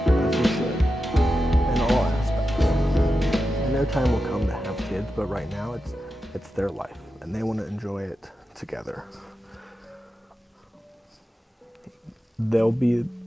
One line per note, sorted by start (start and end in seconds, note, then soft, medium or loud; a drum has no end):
0.00 0.40 E2 medium
0.00 0.78 E5 loud
0.06 0.85 E3 medium
0.06 0.86 A3 medium
0.06 0.86 C#4 medium
0.06 0.86 F#4 medium
0.06 kick medium
0.33 snare soft
0.33 ride medium
0.43 1.12 D#1 medium
0.43 snare loud
0.43 hi-hat pedal soft
0.43 ride medium
0.80 1.11 F#5 medium
0.80 kick medium
1.03 ride medium
1.14 1.85 E1 medium
1.14 2.19 E3 medium
1.14 2.20 B3 medium
1.14 2.20 D4 medium
1.14 2.21 G#4 medium
1.14 1.18 G5 medium
1.14 kick loud
1.14 ride medium
1.19 1.92 G#5 loud
1.53 kick loud
1.76 snare soft
1.76 ride medium
1.89 2.57 G#1 medium
1.89 2.23 E5 medium
1.89 snare loud
1.89 hi-hat pedal soft
1.89 ride medium
2.27 3.38 E5 loud
2.48 ride medium
2.58 3.30 F#1 loud
2.58 2.91 E3 medium
2.58 2.91 A#3 medium
2.58 2.91 D#4 medium
2.58 2.92 G#4 medium
2.58 kick loud
2.58 ride medium
2.95 3.75 D#3 medium
2.95 3.74 E3 medium
2.95 3.75 A#3 medium
2.95 3.76 G#4 medium
2.95 kick loud
3.21 snare soft
3.21 ride medium
3.33 4.02 G#1 medium
3.33 4.03 C#5 loud
3.33 snare loud
3.33 hi-hat pedal medium
3.33 ride medium
3.92 ride medium
4.03 4.74 B1 loud
4.03 5.09 F#3 medium
4.03 5.09 B3 medium
4.03 5.10 D#4 medium
4.03 5.10 A#4 medium
4.03 kick loud
4.03 ride medium
4.08 4.29 A#4 loud
4.32 4.81 C#5 loud
4.42 kick medium
4.64 ride medium
4.78 5.47 A#1 loud
4.78 snare loud
4.78 hi-hat pedal soft
4.78 ride medium
5.37 ride medium
5.50 6.19 B1 medium
5.50 5.76 D#5 loud
5.50 ride medium
5.77 5.87 C#5 medium
5.84 6.63 F#3 medium
5.84 6.64 B3 medium
5.84 6.64 D#4 medium
5.84 5.95 G#4 medium
5.84 kick loud
5.90 6.25 B4 medium
5.90 6.68 B4 medium
6.11 ride medium
6.22 6.92 D#2 medium
6.22 snare loud
6.22 hi-hat pedal soft
6.22 ride medium
6.26 6.58 D#5 medium
6.59 9.09 F5 medium
6.59 kick loud
6.81 ride medium
6.93 7.64 C#2 loud
6.93 7.98 F3 medium
6.93 7.98 B3 medium
6.93 7.99 C#4 medium
6.93 7.04 G4 medium
6.93 kick loud
6.93 ride medium
7.02 8.03 G#4 medium
7.32 kick medium
7.54 snare soft
7.54 ride medium
7.67 8.36 B1 medium
7.67 snare medium
7.67 hi-hat pedal medium
7.67 ride medium
8.27 ride medium
8.40 9.09 G#1 medium
8.40 ride medium
8.74 9.53 F3 medium
8.74 9.53 B3 medium
8.74 9.54 C#4 medium
8.74 9.55 G#4 loud
8.74 kick medium
9.00 ride medium
9.11 9.81 C2 medium
9.11 snare loud
9.11 hi-hat pedal soft
9.11 ride medium
9.71 ride medium